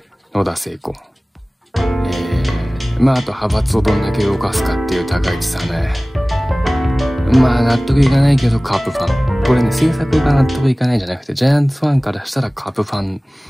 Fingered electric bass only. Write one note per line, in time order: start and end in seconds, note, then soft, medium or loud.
1.77 2.05 G1 medium
2.33 2.44 C2 medium
2.48 2.75 A1 medium
2.83 2.98 A#1 medium
3.51 3.67 C2 medium
3.71 3.83 G2 medium
3.87 4.56 C2 medium
4.56 4.84 F1 medium
5.12 5.27 G1 medium
5.27 5.54 A1 medium
5.62 5.77 A1 medium
6.31 6.47 G1 medium
6.50 6.62 F2 medium
6.66 6.82 D2 medium
6.85 6.97 C2 medium
7.20 7.35 F#1 medium
7.35 7.63 G1 medium
7.91 8.02 C2 medium
8.05 8.33 A1 medium
8.40 8.56 A#1 medium
9.08 9.25 C2 medium
9.29 9.41 G2 medium
9.45 10.15 C2 medium
10.14 10.42 F1 medium